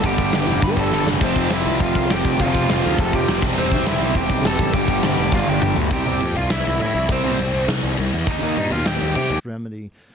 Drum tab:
CC |x-x-x---|x-x-x-x-|x-x-x-xx|x-x-x-x-|
SD |--o---oo|--o---o-|--o---o-|--o---o-|
T2 |--------|--------|--------|--------|
FT |--------|--------|--------|--------|
BD |oo--oo--|oo--oo-o|oo--oo-o|-o--oo-o|

CC |x-x-----|xxxxxxxx|xxxxxxxx|xxxxxxxx|
SD |--o-o---|----o---|----o---|----o---|
T2 |------o-|--------|--------|--------|
FT |-------o|--------|--------|--------|
BD |oo--o---|o-------|o-------|o-------|